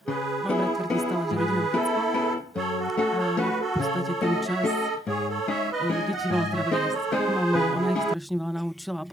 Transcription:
0.07 hollow-body jazz guitar C#3, accordion G#4 B4
0.49 hollow-body jazz guitar B3 C#4 E4 G#4, accordion E4 G#4
0.90 hollow-body jazz guitar B3 C#4 E4 G#4, accordion E4 G#4
1.31 hollow-body jazz guitar G#2, accordion G#4
1.36 accordion B4
1.74 hollow-body jazz guitar B3 C#4 E4 G#4, accordion E4 A4
2.14 hollow-body jazz guitar B3 C#4 E4 G#4
2.56 hollow-body jazz guitar F#2, accordion A4 C#5
2.78 accordion F#4 A4
2.97 hollow-body jazz guitar A3 C#4 F#4 A4, accordion F#4 A4
3.18 accordion A4 C#5
3.37 hollow-body jazz guitar A3 C#4 F#4 A4, accordion F#4 B4
3.60 accordion F#4 A4
3.79 hollow-body jazz guitar C#3, accordion A4 C#5
4.02 accordion A4 C#5
4.21 hollow-body jazz guitar A3 C#4 F#4 A4, accordion A4 D#5
4.46 accordion C#5 E5
4.64 hollow-body jazz guitar A3 C#4 F#4 A4, accordion A4 D#5
5.07 hollow-body jazz guitar G#2, accordion G#4 C#5
5.29 accordion A4 C#5
5.48 hollow-body jazz guitar G#3 C#4 D#4 G#4, accordion C#5 E5
5.72 accordion B4 D#5
5.90 hollow-body jazz guitar G#3 C#4 D#4 G#4, accordion D#5 G#5
6.12 accordion D#5 F#5
6.30 hollow-body jazz guitar G#2, accordion D#5 G#5
6.52 accordion C#5 E5
6.71 hollow-body jazz guitar G#3 C4 D#4 G#4, accordion C5 D#5
6.93 accordion A4 C#5
7.11 hollow-body jazz guitar G#3 C4 D#4 G#4, accordion G#4 C5
7.52 hollow-body jazz guitar C#3, accordion G#4 B4
7.75 accordion E4 G#4
7.95 hollow-body jazz guitar G#3 C#4 E4 G#4, accordion E4 G#4

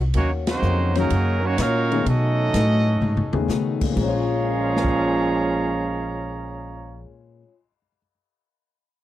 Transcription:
Already playing: upright bass C2
0.14 upright bass D#2, steel-string acoustic guitar D#3 A#3 C#4 F#4, trombone section F#3 A#3 C#4, trumpet section A#3 D#4 F#4 C#5, kick, ride
0.47 trombone section C#3 F#3 C4, trumpet section A#3 D#4 F#4 C5, snare, ride
0.62 upright bass F2, steel-string acoustic guitar D#3 A#3 C#4 F#4, hi-hat pedal
0.94 trombone section C#3 F#3 A#3, grand piano D#3 F#3 A#3 C#4 F#4, trumpet section F#3 C#4 D#4 A#4, snare, ride
1.10 upright bass F#2, steel-string acoustic guitar D#3 A#3 C#4 F#4, kick, ride
1.42 trombone section F#3 A#3 C#4, trumpet section F#4 C#5
1.46 trumpet section A#3 D#4
1.58 upright bass A#2, steel-string acoustic guitar D#3 A#3 C#4 F#4, trombone section A#3 C#4 F4, trumpet section D#4 A#4 C#5 F5, kick, snare, hi-hat pedal, ride
1.91 grand piano D#3 A3 B3 C#4 G#4, ride
2.05 steel-string acoustic guitar B2 A3 D#4 G#4, upright bass B2, trombone section F#3 A3 D#4, trumpet section C#4 F#4 A4 D#5, kick, ride
2.53 upright bass A2, steel-string acoustic guitar B2 A3 D#4 G#4, kick, snare, hi-hat pedal, ride
3.01 upright bass G#2, steel-string acoustic guitar B2 A3 D#4 G#4, high tom
3.16 upright bass F#2, high tom
3.33 upright bass D#2, grand piano D#3 A3 B3 C#4 G#4, high tom
3.48 steel-string acoustic guitar B2 A3 D#4 G#4, upright bass C#3, snare, hi-hat pedal
3.81 grand piano A#2, kick, crash
3.91 steel-string acoustic guitar A#2, grand piano F3
3.95 upright bass A#1, trombone section A#2 F3 G#3 C#4, grand piano G#3, steel-string acoustic guitar G#3, trumpet section G#4 C#5 F5 A#5, kick, crash
4.03 steel-string acoustic guitar C#4, grand piano C#4
4.07 steel-string acoustic guitar F4, grand piano C#5
4.45 grand piano D#5
4.52 grand piano G#5
4.61 grand piano C6
4.69 grand piano D#6
4.77 grand piano G#6, snare
4.84 kick
4.90 grand piano C7
5.02 grand piano D#7

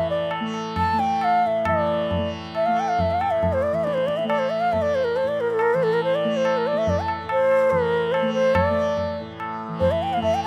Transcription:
Already playing: tanpura A2 E3 A3
0.10 bansuri D5
0.31 tabla na
0.41 tanpura A3
0.54 tabla na
0.76 bansuri A5, tabla na, tabla ge
0.93 tanpura A3
0.99 bansuri G5, tabla te
1.21 bansuri F5, tabla na
1.46 tanpura A2, bansuri E5
1.65 tanpura E3, bansuri D5, tabla na, tabla ge
2.11 tabla tin, tabla ge
2.18 tanpura A3
2.55 bansuri E5, tabla na
2.66 tanpura A3, bansuri F5
2.77 bansuri G5, tabla na
2.88 bansuri F5
2.99 bansuri E5, tabla tin, tabla ge
3.11 bansuri F5
3.21 tanpura A2, bansuri G5, tabla na
3.31 bansuri E5
3.43 tabla tin, tabla ge
3.53 bansuri C5
3.63 bansuri D5
3.71 tanpura E3, bansuri E5
3.84 bansuri D5, tabla te
3.94 bansuri C5, tabla te
4.07 bansuri D5, tabla ke
4.17 bansuri E5, tabla te
4.24 tanpura A3, bansuri D5
4.30 tabla na
4.39 bansuri C5
4.50 bansuri E5
4.61 bansuri F5
4.72 tanpura A3, bansuri E5, tabla tin, tabla ge
4.82 bansuri D5
4.95 bansuri C5
5.04 bansuri A#4
5.16 bansuri C5, tabla tin
5.24 tanpura A2
5.28 bansuri D5
5.40 bansuri A#4
5.51 bansuri A4
5.59 bansuri A#4, tabla na
5.74 tanpura E3, bansuri C5
5.83 bansuri A4
5.93 bansuri A#4
6.02 bansuri C5, tabla tin
6.15 bansuri D5
6.25 tanpura A3
6.36 bansuri C5
6.45 tabla na
6.57 bansuri A#4
6.67 bansuri D5
6.73 tanpura A3
6.78 bansuri E5
6.87 bansuri D5, tabla tin, tabla ge
7.00 bansuri A5
7.08 tabla na
7.24 tanpura A2
7.29 bansuri C5, tabla na
7.51 tabla na
7.70 tanpura E3, bansuri A#4, tabla tin, tabla ge
8.12 bansuri C5, tabla na
8.22 tanpura A3
8.33 bansuri C5
8.54 bansuri D5, tabla na, tabla ge
8.70 tanpura A3
8.97 tabla tin, tabla ge
9.20 tanpura A2
9.40 tabla na
9.68 tanpura E3
9.80 bansuri C5, tabla tin, tabla ge
9.91 bansuri E5
10.02 bansuri G5
10.13 tanpura A3, bansuri F5
10.22 bansuri E5, tabla tin, tabla ge
10.35 bansuri G5
10.44 bansuri A5

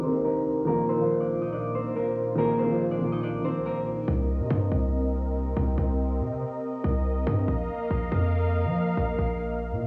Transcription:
Already playing: analog synth pad C3 C4 D#4 A#4, grand piano A#3 C4 D#4 G4, harp A#3 D4 A#4 D5
0.00 grand piano D#3 A#3 C4, harp C5
0.04 harp C4, grand piano A#4
0.25 harp A#3 A#4
0.65 analog synth pad A#2 A#3 F4, grand piano D#3 F3 A#3, harp A#3 A#4
0.70 grand piano F4
0.89 harp C4 C5
0.97 grand piano D#3 F3 A#3
1.02 grand piano F4
1.20 harp D4 D5
1.42 harp D#4 D#5
1.52 harp D4 D5
1.75 harp C4 C5
1.96 harp A#3 A#4
2.35 grand piano D#3 F3 A#3, harp A#3 A#4
2.40 grand piano G#4
2.59 harp C4 C5
2.66 grand piano D#3 F3 A#3
2.71 grand piano F4
2.91 harp D4 D5
2.99 grand piano D#3 F3 A#3
3.04 grand piano F4
3.12 harp D#4 D#5
3.23 harp D4 D5
3.42 grand piano D#3 F3 A#3, harp C4 C5
3.46 grand piano F4
3.65 harp A#3 A#4
4.08 808-style bass C2, analog synth pad C3 C4 A#4 D#5
4.40 808-style bass C3
4.50 808-style bass G2
4.72 808-style bass C2
5.57 808-style bass C2
5.78 808-style bass C2
6.21 808-style bass C3
6.84 808-style bass C2
7.27 808-style bass G2
7.48 808-style bass A#1, analog synth pad A#3 F5
7.91 808-style bass A#1
8.12 808-style bass F2
8.65 808-style bass F3
8.97 808-style bass A#1
9.18 808-style bass A#1
9.72 808-style bass A#2

